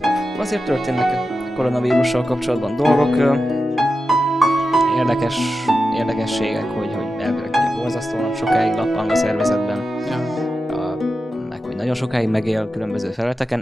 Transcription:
<<
  \new Staff \with { instrumentName = "Upright piano" } { \time 6/8 \key e \major \tempo 4. = 64 gis''4. fis''4 r8 | e''4. gis''4 r8 | gis''8 b''8 cis'''8 b''4. | a''2 r4 |
gis''4. fis''4 e''8 | dis''2 r4 | r2. | }
  \new Staff \with { instrumentName = "Cello" } { \time 6/8 \key e \major fis'2. | e'4. dis'4 r8 | e'2. | cis'2. |
e'2. | dis'2~ dis'8 r8 | r2. | }
  \new Staff \with { instrumentName = "Felt piano" } { \time 6/8 \key e \major dis'4 e'8 fis'8 e'4 | e'4 fis'8 gis'8 fis'4 | cis'4 e'8 fis'8 e'4 | cis'4 e'8 fis'8 e'4 |
r4 e'8 fis'8 e'4 | dis'4 e8 fis'8 dis'4 | r2. | }
  \new Staff \with { instrumentName = "Steel-string acoustic guitar" } { \time 6/8 \key e \major << { r8 gis'8 cis'2 | r8 e'8 e'8 <dis b dis' fis'>8 fis'8 dis'8 | r8 e'8 cis'2 | r8 e'8 cis'4 e'8 b8 |
r8 e'8 cis'4 e'8 b8 | r8 fis'8 dis'4 fis'8 b8 | fis'8 <gis b fis'>2 b8 | } \\ { fis,4. fis,8 gis,8 a,8 | b,4. b,4. | cis2 cis8 b,8 | a,4. e4. |
cis4. e4. | b,4. dis4. | e,4. e4. | } >> }
>>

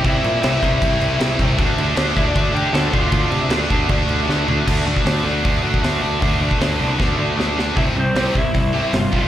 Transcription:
<<
  \new Staff \with { instrumentName = "Lead electric guitar" } { \time 4/4 \key d \minor \tempo 4 = 155 <e' e''>4. <e' e''>2 r8 | r4. <e' e''>16 <d' d''>8. <g' g''>8 <a' a''>8 <f' f''>8~ | <f' f''>8 r2. r8 | r1 |
r1 | <e' e''>8 <c' c''>4 <e' e''>4. <f' f''>8 <f' f''>8 | }
  \new Staff \with { instrumentName = "Distorted electric guitar" } { \time 4/4 \key d \minor <c g c'>4 <c g c'>8 <c g c'>8 <c g c'>4 <c g c'>8 <c g c'>8 | <d a d'>4 <d a d'>8 <d a d'>8 <d a d'>4 <d a d'>8 <d a d'>8 | <d a d'>4 <d a d'>8 <d a d'>8 <d a d'>4 <d a d'>8 <d a d'>8 | <d a d'>8 <d a d'>8 <d a d'>8 <d a d'>8 <d a d'>8 <d a d'>8 <d a d'>8 <d a d'>8 |
<d a d'>8 <d a d'>8 <d a d'>8 <d a d'>8 <d a d'>8 <d a d'>8 <d a d'>8 <d a d'>8 | <c g c'>8 <c g>8 <c g c'>8 <c g>8 <c g>8 <c g c'>8 <c g>8 <f, c f>8 | }
  \new Staff \with { instrumentName = "Picked electric bass" } { \clef bass \time 4/4 \key d \minor c,8 bes,8 c,8 c,8 c,8 c,8 c,8 c,8 | d,8 d,8 d,8 d,8 d,8 d8 d,8 d,8 | d,8 c8 d,8 d,8 d,8 d,8 d,8 d,8 | d,8 d,8 d,8 d,8 d,8 d,8 d,8 d,8 |
d,8 d,8 d,8 c,8 d,8 d,8 d,4 | c,8 c,8 c,8 c,8 c,4 g,,8 f,,8 | }
  \new DrumStaff \with { instrumentName = "Drums" } \drummode { \time 4/4 <cymc bd>8 cymc8 <cymc sn>8 <cymc bd>8 <cymc bd>8 cymc8 <cymc sn>8 <cymc bd>8 | <cymc bd>8 cymc8 <cymc sn>8 <cymc bd>8 <cymc bd>8 cymc8 <cymc sn>8 <cymc bd>8 | <cymc bd>8 cymc8 <cymc sn>8 <cymc bd>8 <cymc bd>8 cymc8 sn8 tomfh8 | <cymc bd>8. bd16 <hho sn>4 <hho bd>8. bd16 <hho sn>4 |
<hho bd>8. bd16 <hho sn>4 <bd sn>4 sn8 sn8 | <hho bd>4 <hho sn>8 bd8 <hho bd>4 <hho sn>8 bd8 | }
>>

